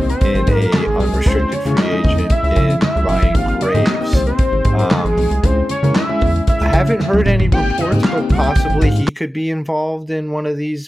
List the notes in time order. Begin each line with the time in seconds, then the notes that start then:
Already playing: C2 A#3 C4 D#4 G4
0.09 C5, closed hi-hat
0.21 kick, closed hi-hat
0.35 G#1, closed hi-hat, muted conga
0.47 G#2, kick, closed hi-hat
0.56 A#4
0.62 closed hi-hat
0.73 G#4, snare, clap, muted conga, high conga
0.87 G#1, muted conga
0.99 B1, open hi-hat, low conga
1.13 C2, closed hi-hat
1.26 C#2 G#3 C#4 E4 G#4 C5, kick, closed hi-hat, muted conga, low conga
1.40 muted conga
1.52 C#5, closed hi-hat, high conga
1.66 C#3 G#3 C#4 E4 G#4, closed hi-hat, high conga
1.78 D#5, snare, clap, muted conga
1.92 G#3 C#4 E4 G#4, muted conga
2.04 E2, kick, open hi-hat, high conga
2.18 closed hi-hat
2.30 E5, kick, closed hi-hat, muted conga
2.44 C#2, closed hi-hat
2.56 C#3, kick, closed hi-hat
2.70 closed hi-hat
2.82 E5, snare, clap, muted conga, high conga
2.96 C#2, closed hi-hat
3.08 F#1, open hi-hat, low conga
3.22 G1, kick, closed hi-hat
3.34 G#1 A#3 C4 D#4 G4 F5, kick, closed hi-hat, low conga
3.48 closed hi-hat, muted conga
3.61 D#5, closed hi-hat, high conga
3.74 G#2 A#3 C4 D#4 G4, closed hi-hat, high conga
3.87 snare, clap, muted conga
4.01 A#3 C4 D#4 G4, muted conga
4.12 C2 C5, kick, open hi-hat, high conga
4.27 C5, closed hi-hat
4.39 kick, closed hi-hat
4.53 G#1, muted conga
4.65 G#2, kick, closed hi-hat
4.79 closed hi-hat
4.91 G#4, snare, clap, muted conga, high conga
5.05 G#1, closed hi-hat, muted conga
5.17 B1, open hi-hat, low conga
5.31 C2, closed hi-hat
5.43 C#2 G#3 C#4 E4 G#4 C5, kick, closed hi-hat, low conga
5.69 C#5, closed hi-hat, high conga
5.83 C#3 G#3 C#4 E4 A#4, closed hi-hat, high conga
5.95 E5, snare, clap, muted conga
6.09 G#3 C#4 E4 G#4, muted conga
6.21 E2, kick, open hi-hat, high conga, low conga
6.36 closed hi-hat
6.47 E5, kick, closed hi-hat, muted conga
6.61 C#2, closed hi-hat, muted conga
6.73 C#3, kick, closed hi-hat
6.87 closed hi-hat
7.00 snare, high conga
7.13 C#2, high tom, muted conga
7.26 F#1, mid tom, low conga
7.39 G1, floor tom
7.52 G#1 A#3 C4 D#4 G4 G5, kick, crash, low conga
7.78 D#5, closed hi-hat, high conga
7.92 G#2 A#3 C4 D#4 G4, closed hi-hat, high conga
8.04 F5, snare, clap
8.17 A#3 C4 D#4 G4, closed hi-hat
8.29 C2 G5, kick, open hi-hat, high conga
8.44 closed hi-hat
8.56 kick, closed hi-hat, muted conga
8.70 G#1, closed hi-hat, muted conga
8.81 G#2, kick, closed hi-hat
8.86 F5
8.96 closed hi-hat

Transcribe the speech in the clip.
in a unrestricted free agent in Ryan Graves. Um, I haven't heard any reports, but possibly he could be involved in one of these